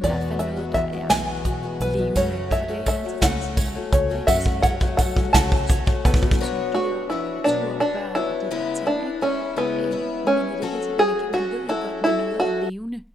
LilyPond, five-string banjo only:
\new Staff \with { instrumentName = "Five-string banjo" } { \time 6/8 \key fis \minor \tempo 4. = 57 d''8 e''8 e''8 gis''8 r8 b'8 | cis''8 e''8 e''8 fis''8 r8 cis''8 | e''8 fis''8 fis''8 a''8 r8 b8~ | b8 fis'8 e'8 d'8 d'8 e'8~ |
e'8 d'8 cis'8 b4 cis'8~ | cis'8 gis'8 fis'8 e'8 e'8 fis'8 | }